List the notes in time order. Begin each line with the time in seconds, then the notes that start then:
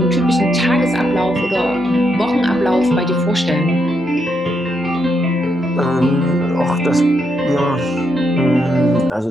Already playing: F3 G4
0.01 B3
0.20 G4
0.40 D4
0.59 B3
0.78 D4
0.97 B3
1.16 D4
1.36 G3
1.55 B3
1.74 F4
1.85 G4
1.94 E4
2.14 B3
2.33 E4
2.52 B3
2.71 D4
2.81 E4
2.91 F3 A4
3.10 C4
3.30 A4
3.49 C4
3.69 E4
3.88 A4
4.07 D4
4.17 E4
4.26 C4
4.46 F3 A4
4.65 C4
4.85 G4
4.94 A4
5.04 C4
5.24 E4
5.43 A4
5.63 E4
5.83 C4
6.02 F3 A4
6.22 C4
6.41 A4
6.60 C4
6.80 D4
6.99 A4
7.19 D4
7.38 C4
7.58 F3 A4
7.78 C4
7.97 A4
8.17 C4
8.36 D4
8.56 G4
8.66 A4
8.75 D4
8.95 C4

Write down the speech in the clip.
einen typischen Tagesablauf oder Wochenablauf bei dir vorstellen? Ähm, ach, das, ja, mh, mm, also